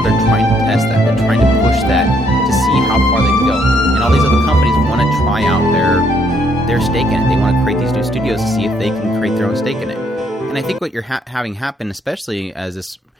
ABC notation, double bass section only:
X:1
M:3/4
L:1/8
Q:1/4=133
K:Am
V:1 name="Double bass section" clef=bass
A,,, A,,, A,,, A,,, A,,, A,,, | C,, C,, C,, C,, C,, C,, | C,, C,, C,, C,, C,, C,, | D,, D,, D,, D,, D,, D,, |
E,,,2 F,,,2 E,,,2 | A,,,2 C,,2 B,,,2 | z6 | z6 |]